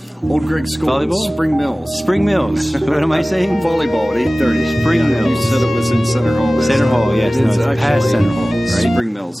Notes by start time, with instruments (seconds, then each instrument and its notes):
0.22 felt piano D#2
0.55 felt piano D#4
0.87 felt piano G4
1.20 felt piano D#5
1.52 felt piano G5
1.85 felt piano D#5
2.16 felt piano D#2
2.48 felt piano D#4
2.81 felt piano G4
3.14 violin A#4, felt piano D#5
3.50 felt piano G5
3.88 felt piano D#5
4.25 felt piano D#2, violin D#5
4.42 felt piano A#3
4.59 felt piano G4 A#4
4.77 felt piano A#2
4.93 felt piano A#3
5.09 felt piano G4 A#4
5.26 violin C#5
5.43 felt piano A#2
5.59 felt piano G4 A#4
5.76 felt piano A#3
5.93 felt piano A#2
6.08 felt piano G4 A#4
6.25 felt piano D#2, violin C5
6.41 felt piano A#3
6.57 felt piano G4 A#4
6.74 felt piano A#2
6.90 felt piano A#3
7.06 felt piano G4 A#4
7.23 violin A#4
7.39 felt piano A#2
7.56 felt piano G4 A#4
7.71 felt piano A#3
7.88 felt piano A#2, violin C5
8.04 felt piano G4 A#4
8.19 felt piano A#1, violin C#5
8.35 felt piano A#3
8.51 felt piano F4 A#4, violin D#5
8.67 felt piano F2
8.83 felt piano A#3, violin F5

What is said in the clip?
Old Gregg School, Volleyball? Spring Mills. Spring Mills. what am I saying? Volleyball at eight thirty. Spring You Mills. You said it was in Centre Hall. Last Center time, Hall, yes. it No, it's past Centre Hall, right? Spring Mills.